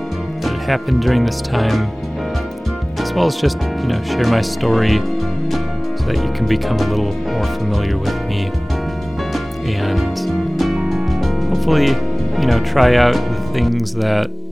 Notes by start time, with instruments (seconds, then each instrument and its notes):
Already playing: string section C#3 D#3 G#3 F5, grand piano G#3 C#4 F4 F#4 G#4 A#4
0.12 fingered electric bass F2, horn section C#3 A#3 F4, closed hi-hat
0.27 fingered electric bass D#3
0.42 fingered electric bass D#2, horn section C#3 A#3 F4, snare, clap, closed hi-hat
0.76 open hi-hat
0.91 fingered electric bass D2, kick
1.06 fingered electric bass C#2, string section C3 F3 A#3 D#4, grand piano G#3 C4 D#4 F4 A#4, kick, closed hi-hat
1.39 closed hi-hat
1.53 grand piano G#3 C4 D#4 F4 G#4
1.70 horn section C3 A#3 F4, snare, clap, closed hi-hat
2.02 fingered electric bass D#2, closed hi-hat
2.16 grand piano G#3 C4 D#4 F4 A#4
2.34 horn section C3 A#3 F4, kick, closed hi-hat
2.51 closed hi-hat
2.65 horn section C3 A#3 F4, muted fingered electric bass stroke, kick, closed hi-hat
2.82 fingered electric bass D#2, kick
2.96 fingered electric bass A#1, string section B2 G#3 D4, horn section D3 B3 F4, grand piano G#3 B3 C#4 F4 A#4, snare, clap, closed hi-hat
3.04 grand piano D4
3.30 closed hi-hat
3.45 fingered electric bass E2, kick, closed hi-hat
3.59 fingered electric bass D#2, string section C#3 D#3 F5, grand piano G#3 C#4 F4 F#4 A#4, kick, closed hi-hat
3.78 snare
3.93 closed hi-hat
4.08 grand piano G#3 C#4 F4 F#4 A#4
4.25 horn section C#3 A#3 F4, snare, clap, closed hi-hat
4.57 fingered electric bass F2, open hi-hat
4.72 grand piano G#3 C#4 F4 F#4 C5
4.88 horn section C#3 A#3 F4, kick, closed hi-hat
5.06 closed hi-hat
5.20 fingered electric bass F2, horn section C#3 A#3 F4, closed hi-hat
5.36 fingered electric bass D#3
5.51 fingered electric bass D#2, horn section C#3 A#3 F4, grand piano C#5, snare, clap, closed hi-hat
5.68 grand piano F5
5.84 grand piano D#5, closed hi-hat
6.00 fingered electric bass D2, grand piano C#5, kick, snare
6.15 fingered electric bass C#2, string section C3 F3 A#3 D#4, grand piano G#3 C4 D#4 F4 A#4, kick, closed hi-hat
6.47 closed hi-hat
6.63 grand piano G#3 C4 D#4 F4 C5
6.79 horn section C3 A#3 F4, snare, clap, closed hi-hat
7.11 fingered electric bass D#2, closed hi-hat
7.25 grand piano G#3 C4 D#4 F4 A#4
7.43 horn section C3 A#3 F4, kick, closed hi-hat
7.59 closed hi-hat
7.74 fingered electric bass D#2, horn section C3 A#3 F4, kick, closed hi-hat
7.91 fingered electric bass C#3, kick
8.05 fingered electric bass A#1, string section B2 G#3 D4, horn section D3 B3 F4, grand piano G#3 B3 D4 F4 A#4, snare, clap, closed hi-hat
8.39 closed hi-hat
8.54 fingered electric bass E2, kick, closed hi-hat
8.69 fingered electric bass D#2, string section C#3 F#3 G#3 F5, grand piano G#3 C#4 F4 F#4 A#4, kick, closed hi-hat
8.86 snare, high conga
9.01 closed hi-hat, muted conga, high conga
9.17 grand piano G#3 C#4 F4 F#4 C#5, high conga
9.33 horn section C#3 A#3 F4, snare, clap, closed hi-hat
9.65 closed hi-hat, muted conga, low conga
9.79 grand piano G#3 C#4 F4 F#4 A#4
9.96 horn section C#3 A#3 F4, kick, closed hi-hat, muted conga, low conga
10.27 fingered electric bass F2, horn section C#3 A#3 F4, closed hi-hat, muted conga, high conga
10.45 fingered electric bass D#3
10.59 fingered electric bass D#2, horn section C#3 A#3 F#4, snare, clap, closed hi-hat, muted conga
10.76 grand piano A#5
10.91 grand piano G#5, closed hi-hat, muted conga, high conga, low conga
11.06 fingered electric bass D2, grand piano F#5, kick, snare
11.20 fingered electric bass C#2, string section C3 F3 A#3 D#4, grand piano G#3 C4 D#4 F4 A#4, kick, closed hi-hat, muted conga
11.40 snare, high conga
11.55 closed hi-hat, muted conga, high conga
11.70 grand piano G#3 C4 D#4 F4 A#4, high conga
11.87 horn section C3 A#3 F4, snare, clap, closed hi-hat
12.18 fingered electric bass D#2, closed hi-hat, low conga
12.32 grand piano G#3 C4 D#4 F4 A#4
12.50 fingered electric bass D#2, horn section C3 A#3 F4, grand piano G#5, kick, closed hi-hat, muted conga, low conga
12.66 grand piano F5
12.81 fingered electric bass C#2, horn section C3 A#3 F4, grand piano D#5, kick, closed hi-hat, muted conga, high conga
12.97 grand piano C#5 G#5, kick
13.12 fingered electric bass A#1, string section B2 G#3 D4, horn section D3 B3 F4, grand piano G#3 B3 D4 F4 A#4 A#5, snare, clap, closed hi-hat
13.46 closed hi-hat, muted conga, high conga, low conga
13.62 fingered electric bass E2, kick, snare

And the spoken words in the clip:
that had happened during this time, as well as just, you know, share my story so that you can become a little more familiar with me and hopefully, you know, try out the things that